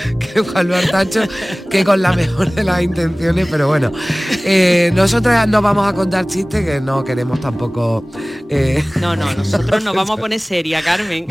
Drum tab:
SD |--o--oo-|--o---o-|--o--oo-|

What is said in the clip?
que Juan Lu Artacho, que con la mejor de las intenciones, pero bueno, eh, nosotras no vamos a contar chistes que no queremos tampoco eh, No, no, nosotros nos vamos a poner seria, Carmen.